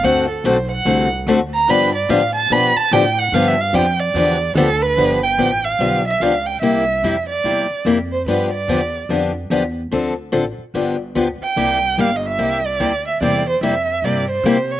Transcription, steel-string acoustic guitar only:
X:1
M:4/4
L:1/8
Q:"Swing" 1/4=146
K:Gmix
V:1 name="Steel-string acoustic guitar"
[D,A,C^FA] z [D,A,CFA] z [D,A,CFA] z [D,A,CFA] z | [D,F,B,DG] z [D,F,B,DG] z [D,F,B,DG] z [D,F,B,DG] z | [D,F,B,DG] z [D,F,B,DG] z [D,F,B,DG] z [D,F,B,DG] z | [D,F,B,DG] z [D,F,B,DG] z [D,F,B,DG] z [D,F,B,DG] z |
[C,G,_B,EG] z [C,G,B,EG] z [C,G,B,EG] z [C,G,B,EG] z | [D,F,B,DG] z [D,F,B,DG] z [D,F,B,DG] z [D,F,B,DG] z | [D,F,CDA] z [D,F,CDA] z [D,F,B,DG] z [D,F,B,DG] z | [C,G,_B,EG] z [C,G,B,EG] z [C,G,B,EG] z [C,G,B,EG] z |
[C,G,_B,EG] z [C,G,B,EG] z [C,G,B,EG] z [C,G,B,EG] z |]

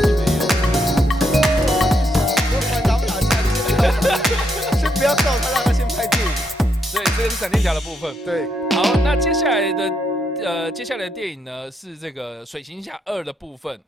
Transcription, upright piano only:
X:1
M:4/4
L:1/16
Q:"Swing 16ths" 1/4=128
K:Ebm
V:1 name="Upright piano"
[E,EFGd]3 [E,EFGd]3 [D,EFGf]2 z2 [D,EFcd] z2 [EFcd] [G,FGBd] z | z16 | z16 | z16 |
z16 | z16 |]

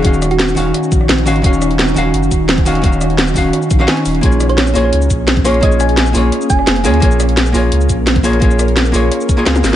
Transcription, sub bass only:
X:1
M:4/4
L:1/8
Q:1/4=172
K:Ebm
V:1 name="Sub bass" clef=bass
E,,,3 E,,, z B,,, B,,, A,,, | E,,,3 E,,, G,,, E,,,3 | E,,,3 E,,, z B,,, z E,,, | B,,,3 B,,, D,, B,,,3 |
B,,,3 B,,, z F,,, F,,, E,, | B,,,3 B,,, D,, B,,,3 | B,,,3 B,,, z2 D,, A,,, |]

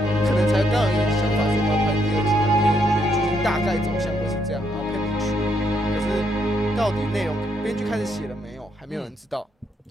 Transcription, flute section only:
X:1
M:4/4
L:1/8
Q:1/4=94
K:Ab
V:1 name="Flute section"
c2 e2 f2 g2 | a3 g f2 d2 | A8- | A8 |]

